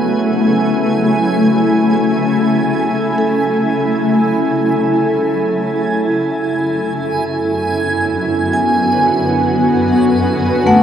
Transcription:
0.00 6.38 C#3 medium
0.00 10.82 F#3 medium
0.00 2.09 A3 medium
0.00 6.39 A3 medium
0.00 0.72 B3 medium
0.00 8.10 E4 medium
0.00 1.56 F#5 medium
0.00 9.81 G#5 medium
0.00 10.82 G#5 medium
3.18 8.52 A4 medium
6.38 10.82 F#2 medium
6.56 10.82 D3 medium
7.02 10.82 B3 medium
7.77 10.82 F#4 medium
8.12 10.82 B4 medium
8.53 10.82 G#5 medium
10.67 10.82 A3 medium
10.67 10.82 F#5 medium

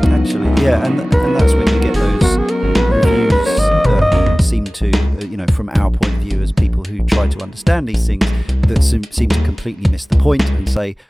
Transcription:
0.00 0.24 C#2 loud
0.00 2.19 C#3 medium
0.00 0.23 E3 medium
0.00 2.19 E3 medium
0.00 2.17 F#3 medium
0.00 0.17 B3 medium
0.00 2.19 B3 medium
0.00 2.18 B3 medium
0.00 2.17 D#4 medium
0.00 0.17 D#4 medium
0.00 2.17 E4 medium
0.00 4.36 F#4 medium
0.00 2.17 D#5 medium
0.00 0.18 F5 medium
0.00 kick loud
0.00 closed hi-hat medium
0.04 0.16 F#4 loud
0.18 muted clean electric guitar stroke soft
0.30 muted clean electric guitar stroke soft
0.30 closed hi-hat medium
0.45 0.59 C#2 medium
0.45 0.60 E3 medium
0.45 0.60 B3 medium
0.45 0.59 D#4 medium
0.45 0.59 G#4 medium
0.57 0.79 D#2 medium
0.57 snare loud
0.57 closed hi-hat medium
0.72 muted clean electric guitar stroke soft
0.84 1.04 E3 medium
0.84 0.99 B3 medium
0.84 0.98 D#4 medium
0.84 0.97 F#4 medium
0.84 closed hi-hat medium
0.99 muted clean electric guitar stroke soft
1.12 1.38 B4 loud
1.12 muted clean electric guitar stroke soft
1.12 kick loud
1.12 closed hi-hat medium
1.26 1.38 E3 medium
1.26 1.38 B3 medium
1.26 1.39 D#4 medium
1.26 1.39 F#4 medium
1.39 1.60 C#2 loud
1.39 1.91 A#4 medium
1.39 muted clean electric guitar stroke soft
1.39 kick medium
1.39 closed hi-hat medium
1.53 muted clean electric guitar stroke medium
1.66 1.87 C#2 medium
1.66 muted clean electric guitar stroke soft
1.66 snare loud
1.66 closed hi-hat medium
1.81 1.92 E3 medium
1.81 1.93 B3 medium
1.81 1.93 D#4 medium
1.81 1.94 F#4 medium
1.94 2.15 F#1 loud
1.94 2.20 G#4 medium
1.94 muted clean electric guitar stroke soft
1.94 open hi-hat medium
2.08 muted clean electric guitar stroke soft
2.20 2.42 G#1 loud
2.20 4.35 F#3 medium
2.20 4.37 G#3 medium
2.20 4.35 B3 medium
2.20 2.41 B3 medium
2.20 4.37 B3 medium
2.20 4.36 C#4 medium
2.20 2.36 C#4 medium
2.20 2.35 F#4 medium
2.20 2.40 F#4 medium
2.20 4.36 A#4 medium
2.20 2.35 A#4 medium
2.20 kick loud
2.20 closed hi-hat medium
2.36 2.52 G#4 medium
2.36 muted clean electric guitar stroke soft
2.48 2.79 A#4 loud
2.48 muted clean electric guitar stroke soft
2.48 closed hi-hat medium
2.63 2.73 G#1 medium
2.63 2.78 B3 medium
2.63 2.78 C#4 medium
2.63 2.77 F#4 medium
2.63 2.77 A#4 medium
2.75 2.97 A#1 loud
2.75 2.93 B4 loud
2.75 snare medium
2.75 closed hi-hat medium
2.90 3.07 C#5 medium
2.90 muted clean electric guitar stroke soft
3.03 3.23 B3 medium
3.03 3.17 C#4 medium
3.03 3.17 F#4 loud
3.03 3.16 A#4 loud
3.03 3.31 A#4 loud
3.03 kick loud
3.03 closed hi-hat medium
3.18 muted clean electric guitar stroke medium
3.30 3.45 B4 loud
3.30 muted clean electric guitar stroke soft
3.30 kick loud
3.30 snare medium
3.30 closed hi-hat medium
3.45 3.56 B3 medium
3.45 3.57 C#4 medium
3.45 3.57 F#4 medium
3.45 3.58 A#4 medium
3.45 3.61 C#5 loud
3.57 3.78 G#1 loud
3.57 3.88 D#5 loud
3.57 muted clean electric guitar stroke soft
3.57 closed hi-hat medium
3.72 muted clean electric guitar stroke soft
3.72 high tom medium
3.85 4.06 G#1 loud
3.85 4.00 B4 loud
3.85 muted clean electric guitar stroke soft
3.85 closed hi-hat medium
3.85 mid tom medium
3.99 4.38 D#5 loud
3.99 muted clean electric guitar stroke soft
3.99 mid tom medium
4.12 4.33 G#1 medium
4.12 4.32 B3 medium
4.12 4.26 C#4 medium
4.12 4.26 F#4 medium
4.12 4.25 A#4 loud
4.12 floor tom medium
4.12 open hi-hat medium
4.26 muted clean electric guitar stroke soft
4.26 floor tom medium
4.39 4.60 A#1 loud
4.39 kick medium
4.39 closed hi-hat medium
4.66 closed hi-hat medium
4.81 4.95 A#1 medium
4.93 5.15 C#2 medium
4.93 snare medium
4.93 closed hi-hat medium
5.21 closed hi-hat medium
5.48 kick loud
5.48 closed hi-hat medium
5.75 5.96 A#1 loud
5.75 kick medium
5.75 closed hi-hat medium
6.03 6.24 A#1 loud
6.03 snare medium
6.03 closed hi-hat medium
6.30 6.51 G#1 medium
6.30 closed hi-hat medium
6.58 6.79 A#1 medium
6.58 kick loud
6.58 closed hi-hat medium
6.85 closed hi-hat medium
6.99 7.09 A#1 medium
7.12 7.33 C#2 medium
7.12 snare medium
7.12 closed hi-hat medium
7.40 closed hi-hat medium
7.67 kick loud
7.67 closed hi-hat medium
7.94 8.15 A#1 loud
7.94 closed hi-hat medium
8.21 8.42 A#1 medium
8.21 snare loud
8.21 closed hi-hat medium
8.48 8.69 C2 medium
8.48 closed hi-hat medium
8.63 kick medium
8.76 8.97 C#2 loud
8.76 kick loud
8.76 closed hi-hat medium
9.03 closed hi-hat medium
9.17 9.27 C#2 medium
9.30 9.51 D#2 medium
9.30 snare medium
9.30 closed hi-hat medium
9.58 closed hi-hat medium
9.85 kick loud
9.85 closed hi-hat medium
10.12 10.33 C#2 medium
10.12 kick medium
10.12 closed hi-hat medium
10.39 10.60 C#2 loud
10.39 snare loud
10.39 closed hi-hat medium
10.66 10.77 C2 medium
10.66 closed hi-hat medium

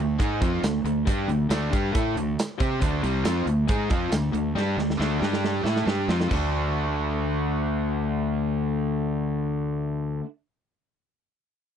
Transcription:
0.00 0.17 D2 medium
0.00 0.16 D3 medium
0.00 0.14 A3 medium
0.00 0.16 A3 medium
0.20 0.40 G#2 loud
0.20 0.41 G#3 medium
0.20 0.42 D#4 loud
0.20 0.42 G#4 loud
0.20 kick loud
0.20 closed hi-hat medium
0.42 0.62 F2 loud
0.42 0.63 F3 loud
0.42 0.63 C4 loud
0.42 0.63 F4 loud
0.42 kick loud
0.42 closed hi-hat medium
0.63 0.83 D2 medium
0.63 0.81 D3 medium
0.63 0.81 A3 medium
0.63 snare loud
0.63 closed hi-hat loud
0.63 tambourine loud
0.84 1.05 D2 medium
0.84 1.03 D3 medium
0.84 1.03 A3 medium
0.84 closed hi-hat medium
1.07 1.27 G2 medium
1.07 1.28 G3 loud
1.07 1.29 D4 loud
1.07 1.29 G4 loud
1.07 kick loud
1.07 closed hi-hat loud
1.28 1.49 D2 medium
1.28 1.46 D3 medium
1.28 1.46 A3 medium
1.28 closed hi-hat medium
1.50 1.70 D2 loud
1.50 1.72 D3 medium
1.50 1.72 A3 loud
1.50 1.72 D4 medium
1.50 snare loud
1.50 closed hi-hat loud
1.50 tambourine loud
1.73 1.93 G2 medium
1.73 1.94 G3 medium
1.73 1.94 D4 loud
1.73 1.94 G4 medium
1.73 kick loud
1.73 closed hi-hat medium
1.93 2.15 A2 loud
1.93 2.16 A3 loud
1.93 2.16 E4 loud
1.93 2.14 A4 loud
1.93 kick loud
1.93 closed hi-hat loud
1.97 2.17 A4 loud
2.15 2.36 D2 medium
2.15 2.34 D3 medium
2.15 2.34 A3 medium
2.15 closed hi-hat medium
2.39 snare loud
2.39 closed hi-hat loud
2.39 tambourine loud
2.60 2.80 C3 loud
2.60 2.81 C4 medium
2.60 2.82 G4 medium
2.60 2.82 C5 medium
2.60 kick loud
2.60 closed hi-hat medium
2.82 3.02 D2 medium
2.82 3.03 D3 loud
2.82 3.03 A3 loud
2.82 3.03 D4 loud
2.82 kick loud
2.82 closed hi-hat loud
3.03 3.23 C2 loud
3.03 3.24 C3 loud
3.03 3.24 G3 medium
3.03 3.25 C4 loud
3.03 closed hi-hat medium
3.24 3.45 F2 medium
3.24 3.46 F3 medium
3.24 3.46 C4 medium
3.24 3.46 F4 medium
3.24 snare loud
3.24 closed hi-hat medium
3.24 tambourine loud
3.46 3.66 D2 medium
3.46 3.64 D3 medium
3.46 3.65 A3 medium
3.46 closed hi-hat medium
3.68 3.89 G#2 loud
3.68 3.90 G#3 loud
3.68 3.90 D#4 loud
3.68 3.90 G#4 loud
3.68 kick loud
3.68 closed hi-hat loud
3.90 4.10 F2 loud
3.90 4.11 F3 medium
3.90 4.12 C4 medium
3.90 4.12 F4 loud
3.90 kick loud
3.90 closed hi-hat medium
4.11 4.32 D2 medium
4.11 4.30 D3 medium
4.11 4.30 A3 medium
4.11 snare loud
4.11 closed hi-hat loud
4.11 tambourine loud
4.33 4.54 D2 medium
4.33 4.52 D3 medium
4.33 4.52 A3 medium
4.33 closed hi-hat medium
4.55 4.76 G2 loud
4.55 4.77 G3 loud
4.55 4.77 D4 loud
4.55 4.78 G4 loud
4.55 snare medium
4.77 4.97 D2 medium
4.77 4.95 D3 medium
4.77 4.95 A3 medium
4.77 snare medium
4.90 snare medium
4.99 5.19 D2 loud
4.99 5.20 D3 medium
4.99 5.21 A3 loud
4.99 5.21 D4 loud
4.99 snare medium
5.21 5.62 G2 loud
5.21 5.64 G3 medium
5.21 5.65 D4 medium
5.21 5.65 G4 medium
5.21 snare medium
5.33 snare medium
5.44 snare medium
5.64 5.84 A2 loud
5.64 5.85 A3 loud
5.64 5.86 E4 medium
5.64 5.86 A4 loud
5.64 snare medium
5.76 snare medium
5.86 6.06 G2 medium
5.86 6.08 G3 medium
5.86 6.08 D4 medium
5.86 6.08 G4 loud
5.86 snare loud
6.08 6.28 F2 loud
6.08 6.30 F3 medium
6.08 6.29 C4 medium
6.08 6.30 F4 medium
6.08 snare loud
6.21 snare loud
6.29 10.20 D2 medium
6.29 10.22 D3 medium
6.29 10.24 A3 loud
6.29 10.25 D4 loud
6.29 10.26 F#4 loud
6.29 kick loud
6.29 floor tom loud
6.29 china medium

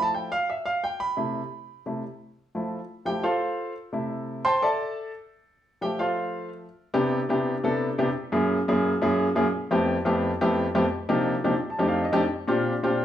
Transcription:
0.00 0.28 F3 medium
0.00 0.29 A3 soft
0.00 0.29 E4 medium
0.00 0.13 A5 medium
0.14 0.31 G5 medium
0.32 0.48 F5 medium
0.50 0.66 E5 medium
0.66 0.82 F5 medium
0.84 1.00 G5 medium
1.00 1.82 B5 medium
1.17 1.40 C3 medium
1.17 1.40 A3 medium
1.17 1.40 E4 medium
1.86 2.01 C3 medium
1.86 2.02 A3 soft
1.86 2.02 E4 medium
2.55 2.78 F3 soft
2.55 2.78 A3 soft
2.55 2.78 E4 medium
3.05 3.21 F3 soft
3.05 3.22 A3 soft
3.05 3.22 E4 medium
3.05 3.23 G4 medium
3.05 3.23 G5 medium
3.23 3.72 F4 medium
3.23 3.72 A4 medium
3.23 3.72 C5 medium
3.23 3.72 F5 medium
3.92 4.42 C3 medium
3.92 4.42 A3 soft
3.92 4.42 E4 medium
4.45 4.61 C5 medium
4.45 4.62 G5 medium
4.45 4.61 A5 medium
4.45 4.61 C6 loud
4.62 5.10 A4 medium
4.62 5.11 D5 medium
4.62 5.10 E5 medium
4.62 5.10 A5 medium
5.81 6.64 F3 medium
5.81 6.65 A3 soft
5.81 5.99 G4 medium
5.81 6.65 E5 medium
5.81 5.99 G5 medium
5.99 6.48 F4 medium
5.99 6.48 A4 medium
5.99 6.48 C5 medium
5.99 6.48 F5 medium
6.94 7.19 C3 medium
6.94 7.18 B3 medium
6.94 7.18 D4 medium
6.94 7.18 E4 medium
6.94 7.18 G4 medium
7.29 7.54 C3 medium
7.29 7.53 B3 medium
7.29 7.54 D4 medium
7.29 7.54 E4 medium
7.29 7.54 G4 medium
7.64 7.88 C3 medium
7.64 7.88 B3 medium
7.64 7.88 D4 medium
7.64 7.88 E4 medium
7.64 7.88 A4 medium
7.98 8.07 C3 medium
7.98 8.07 B3 medium
7.98 8.07 D4 medium
7.98 8.07 E4 medium
7.98 8.07 G4 medium
8.32 8.57 F#2 medium
8.32 8.57 A#3 medium
8.32 8.57 C#4 medium
8.32 8.57 E4 medium
8.32 8.57 G#4 medium
8.68 8.92 F#2 medium
8.68 8.92 A#3 medium
8.68 8.92 C#4 medium
8.68 8.92 E4 medium
8.68 8.92 G#4 medium
9.02 9.26 F#2 medium
9.02 9.26 A#3 medium
9.02 9.26 C#4 medium
9.02 9.26 E4 medium
9.02 9.27 G#4 medium
9.36 9.45 F#2 medium
9.36 9.45 A#3 medium
9.36 9.45 C#4 medium
9.36 9.45 E4 medium
9.36 9.45 G#4 medium
9.71 9.95 F2 medium
9.71 9.95 A3 medium
9.71 9.95 B3 medium
9.71 9.95 C4 medium
9.71 9.96 E4 medium
9.71 9.96 G4 medium
10.05 10.30 F2 medium
10.05 10.30 A3 medium
10.05 10.30 B3 medium
10.05 10.30 C4 medium
10.05 10.30 E4 medium
10.05 10.30 G4 medium
10.41 10.65 F2 medium
10.41 10.65 A3 medium
10.41 10.65 B3 medium
10.41 10.65 C4 medium
10.41 10.65 E4 medium
10.41 10.65 G4 loud
10.75 10.84 F2 medium
10.75 10.84 A3 medium
10.75 10.84 B3 medium
10.75 10.84 C4 medium
10.75 10.84 E4 medium
10.75 10.84 G4 loud
11.09 11.34 C3 medium
11.09 11.34 F3 medium
11.09 11.34 A#3 medium
11.09 11.34 D4 medium
11.09 11.34 D#4 medium
11.09 11.34 G4 medium
11.44 11.53 C3 medium
11.44 11.53 F3 medium
11.44 11.53 A#3 medium
11.44 11.53 D4 medium
11.44 11.53 D#4 medium
11.44 11.53 G4 medium
11.70 11.86 A5 medium
11.79 12.03 F2 medium
11.79 12.03 A3 medium
11.79 12.03 C4 medium
11.79 12.03 D4 medium
11.79 12.03 D#4 medium
11.79 12.03 G4 medium
11.88 12.04 F5 medium
12.05 12.21 D#5 medium
12.12 12.22 F2 medium
12.12 12.22 A3 medium
12.12 12.22 C4 medium
12.12 12.22 D4 medium
12.12 12.22 D#4 medium
12.12 12.22 G4 loud
12.48 12.72 A#2 medium
12.48 12.72 C4 medium
12.48 12.72 D4 medium
12.48 12.73 F4 medium
12.48 12.73 G4 medium
12.83 13.04 A#2 medium
12.83 13.04 C4 medium
12.83 13.04 D4 medium
12.83 13.04 F4 medium
12.83 13.04 G4 medium

